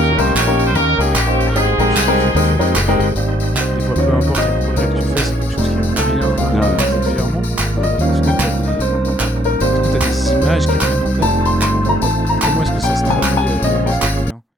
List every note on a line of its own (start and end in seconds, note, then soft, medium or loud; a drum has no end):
0.00 0.15 D#2 loud
0.00 0.55 D#3 medium
0.00 0.71 C#4 medium
0.00 0.34 G4 medium
0.00 0.18 A#4 loud
0.00 1.53 A#4 medium
0.00 1.53 D#5 medium
0.00 3.14 G5 medium
0.00 1.54 C#6 medium
0.17 0.32 C2 loud
0.17 0.33 A#3 medium
0.17 0.33 C#4 medium
0.17 0.33 D#4 medium
0.17 0.33 G4 medium
0.17 0.33 A#4 medium
0.17 0.34 C5 loud
0.17 tambourine medium
0.35 0.75 A#1 loud
0.35 0.73 G4 medium
0.35 0.73 A#4 medium
0.35 0.67 C#5 loud
0.35 clap loud
0.35 tambourine loud
0.47 0.65 A#3 medium
0.47 0.65 C#4 medium
0.47 0.65 D#4 medium
0.47 0.65 G4 medium
0.47 0.65 A#4 medium
0.59 tambourine medium
0.65 0.74 C5 loud
0.74 0.95 D#2 loud
0.74 0.89 A#3 medium
0.74 1.15 C#4 medium
0.74 0.89 C#4 medium
0.74 0.89 D#4 medium
0.74 1.14 G4 medium
0.74 0.89 G4 medium
0.74 0.98 A#4 loud
0.74 0.89 A#4 medium
0.74 tambourine medium
0.98 1.12 C#2 loud
0.98 1.14 A#3 medium
0.98 1.14 C#4 medium
0.98 1.14 D#4 medium
0.98 1.14 G4 medium
0.98 1.14 G#4 loud
0.98 1.13 A#4 medium
0.98 tambourine medium
1.15 1.54 A#1 loud
1.15 1.53 A#3 medium
1.15 1.53 C#4 medium
1.15 1.47 G4 loud
1.15 clap loud
1.15 tambourine loud
1.26 1.45 A#3 medium
1.26 1.45 C#4 medium
1.26 1.45 D#4 medium
1.26 1.45 G4 medium
1.26 1.45 C5 medium
1.41 tambourine medium
1.47 1.55 A#4 medium
1.53 1.75 G#1 loud
1.53 2.15 G#2 medium
1.53 1.70 G#3 medium
1.53 1.70 C4 medium
1.53 2.72 C4 medium
1.53 1.70 D#4 medium
1.53 2.72 D#4 medium
1.53 1.70 G4 medium
1.53 3.14 G#4 medium
1.53 2.76 G#4 loud
1.53 1.70 G#4 medium
1.53 3.14 D#5 medium
1.53 3.13 C6 medium
1.53 tambourine medium
1.78 1.93 A#1 medium
1.78 1.94 G#3 medium
1.78 1.94 C4 medium
1.78 1.94 D#4 medium
1.78 1.94 G4 medium
1.78 1.94 A#4 medium
1.78 tambourine medium
1.95 2.29 C2 medium
1.95 clap loud
1.95 tambourine loud
2.07 2.26 G#3 medium
2.07 2.26 C4 medium
2.07 2.26 D#4 medium
2.07 2.26 G4 medium
2.07 2.26 A#4 loud
2.20 tambourine soft
2.35 2.55 D#2 loud
2.35 2.50 G#3 medium
2.35 2.50 C4 medium
2.35 2.50 D#4 medium
2.35 2.50 G4 medium
2.35 2.50 A#4 medium
2.35 tambourine medium
2.59 2.73 F2 loud
2.59 2.74 G#3 medium
2.59 2.74 C4 medium
2.59 2.74 D#4 medium
2.59 2.74 G4 medium
2.59 2.74 A#4 medium
2.59 tambourine medium
2.75 2.96 F#1 medium
2.75 clap loud
2.75 tambourine loud
2.88 3.06 G#3 medium
2.88 3.06 C4 medium
2.88 3.06 D#4 medium
2.88 3.06 G4 medium
2.88 3.06 A#4 loud
2.99 3.13 G1 loud
2.99 tambourine soft
3.15 3.55 G#1 medium
3.15 3.92 G3 medium
3.15 3.93 A#3 soft
3.15 3.93 C4 medium
3.15 3.96 C4 medium
3.15 4.76 D#4 medium
3.15 3.97 G4 medium
3.15 3.97 C5 medium
3.15 3.96 D#5 medium
3.15 tambourine medium
3.40 tambourine soft
3.55 3.90 C2 medium
3.55 3.89 C5 medium
3.55 clap medium
3.55 tambourine medium
3.80 tambourine soft
3.90 3.96 C5 medium
3.96 4.30 D#2 loud
3.96 4.25 F3 soft
3.96 4.26 F#3 soft
3.96 4.26 C#4 medium
3.96 4.37 C#4 medium
3.96 4.77 F#4 medium
3.96 4.37 A#4 medium
3.96 4.39 C#5 medium
3.96 4.37 D#5 medium
3.96 tambourine medium
4.21 tambourine soft
4.35 4.60 G#1 loud
4.35 4.75 F#3 medium
4.35 4.76 A#3 soft
4.35 5.57 A#3 medium
4.35 4.76 C4 medium
4.35 5.57 G#4 medium
4.35 4.77 C5 medium
4.35 4.79 D#5 loud
4.35 clap medium
4.35 tambourine medium
4.60 4.74 C2 medium
4.60 tambourine soft
4.76 5.11 C#2 loud
4.76 5.38 E3 soft
4.76 5.58 E3 medium
4.76 5.38 A#3 medium
4.76 5.57 C#4 medium
4.76 5.38 D#4 medium
4.76 4.99 A#4 medium
4.76 5.58 C#5 medium
4.76 tambourine medium
5.00 tambourine soft
5.17 5.52 A#1 medium
5.17 clap loud
5.17 tambourine loud
5.41 tambourine soft
5.57 5.92 F1 medium
5.57 5.86 G3 soft
5.57 6.37 A3 medium
5.57 5.87 A3 soft
5.57 6.38 C4 medium
5.57 6.38 D#4 medium
5.57 5.87 D#4 medium
5.57 7.97 F4 medium
5.57 6.38 C5 medium
5.57 tambourine medium
5.83 tambourine soft
5.97 6.18 C#2 medium
5.97 6.23 A4 medium
5.97 clap medium
5.97 tambourine loud
6.21 6.35 C2 medium
6.21 6.27 C5 medium
6.21 tambourine soft
6.37 6.72 C#2 medium
6.37 6.99 C#3 medium
6.37 6.99 G#3 soft
6.37 7.99 G#3 medium
6.37 7.99 A#3 medium
6.37 6.99 C4 medium
6.37 7.99 A#4 medium
6.37 6.63 F5 medium
6.37 tambourine medium
6.62 6.79 D#5 medium
6.62 tambourine medium
6.78 7.13 C2 medium
6.78 6.92 C#5 medium
6.78 clap medium
6.78 tambourine medium
6.92 7.04 C5 medium
7.02 7.26 A#4 medium
7.02 tambourine soft
7.18 7.53 A#1 loud
7.18 tambourine medium
7.43 tambourine medium
7.58 7.93 G#1 medium
7.58 clap medium
7.58 tambourine medium
7.77 7.83 D5 medium
7.83 8.00 D#5 medium
7.83 tambourine soft
7.98 8.33 D#2 loud
7.98 8.61 F3 medium
7.98 8.61 G3 soft
7.98 9.60 G3 medium
7.98 9.60 A#3 medium
7.98 9.60 C#4 medium
7.98 8.62 C#4 medium
7.98 11.19 D#4 medium
7.98 9.60 A#4 medium
7.98 8.28 F5 medium
7.98 tambourine medium
8.23 tambourine soft
8.27 8.41 G5 medium
8.39 8.74 C#2 loud
8.39 8.68 F5 medium
8.39 clap medium
8.39 tambourine medium
8.63 tambourine soft
8.68 8.81 D#5 medium
8.79 9.14 C2 medium
8.79 9.47 C5 medium
8.79 tambourine medium
9.05 tambourine medium
9.20 9.54 A#1 medium
9.20 clap medium
9.20 tambourine medium
9.44 9.62 A#4 medium
9.44 tambourine soft
9.60 10.01 G#1 medium
9.60 10.22 C3 soft
9.60 10.22 G3 soft
9.60 11.21 G3 medium
9.60 10.22 A#3 medium
9.60 12.80 C4 medium
9.60 11.20 G4 medium
9.60 12.80 C5 medium
9.60 10.27 C5 medium
9.60 tambourine medium
9.83 tambourine medium
10.01 10.35 C2 medium
10.01 clap loud
10.01 tambourine medium
10.25 10.40 C3 soft
10.25 10.40 G3 soft
10.25 10.40 A#3 soft
10.25 10.42 C#5 medium
10.25 tambourine soft
10.41 10.76 D#2 medium
10.41 10.69 C5 medium
10.41 tambourine medium
10.66 10.82 A#4 medium
10.66 tambourine medium
10.81 11.02 C#2 medium
10.81 11.04 C5 medium
10.81 clap medium
10.81 tambourine medium
11.05 11.19 C2 medium
11.05 tambourine soft
11.21 11.62 F1 medium
11.21 11.84 D#3 medium
11.21 11.84 G3 soft
11.21 12.81 A3 medium
11.21 11.85 A3 medium
11.21 12.81 D#4 medium
11.21 14.30 F4 medium
11.21 11.47 A5 loud
11.21 tambourine medium
11.45 11.51 C6 loud
11.45 tambourine medium
11.61 11.96 G1 medium
11.61 11.90 C6 loud
11.61 clap medium
11.61 tambourine medium
11.85 12.00 D#3 soft
11.85 12.01 G3 soft
11.85 12.01 A3 soft
11.85 tambourine soft
11.89 11.94 A#5 medium
12.02 12.37 A1 loud
12.02 12.30 A5 medium
12.02 tambourine medium
12.27 12.43 A#5 medium
12.27 tambourine medium
12.42 12.63 A#1 medium
12.42 12.67 A5 loud
12.42 clap medium
12.42 tambourine loud
12.66 12.80 A1 medium
12.66 12.84 F5 medium
12.66 tambourine soft
12.82 13.17 A#1 loud
12.82 14.30 A#3 medium
12.82 14.30 C#4 medium
12.82 14.30 G#4 medium
12.82 14.30 C#5 medium
12.82 13.11 G5 medium
12.82 tambourine medium
13.05 13.31 C#3 medium
13.05 13.31 G#3 soft
13.05 13.32 C4 medium
13.05 tambourine medium
13.10 13.35 G#5 medium
13.22 13.57 C2 medium
13.22 clap medium
13.22 tambourine loud
13.37 13.64 G#5 loud
13.47 tambourine soft
13.62 13.97 A#1 medium
13.62 13.85 C#3 soft
13.62 13.85 G#3 soft
13.62 13.85 C4 medium
13.62 13.88 D#5 medium
13.62 tambourine medium
13.86 13.90 G5 medium
13.86 tambourine medium
13.91 14.30 F5 loud
14.02 14.23 G#1 loud
14.02 clap medium
14.02 tambourine medium
14.27 14.30 C2 medium
14.27 tambourine soft